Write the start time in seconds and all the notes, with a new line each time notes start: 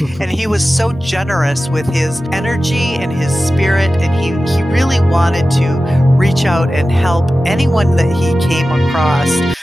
Already playing: F2 C3 F3 A#3 C4 G4
0.22 D#4
2.08 G#4
7.23 A#4
7.84 F4
9.28 C4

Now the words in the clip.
and he was so generous with his energy and his spirit and he he really wanted to reach out and help anyone that he came across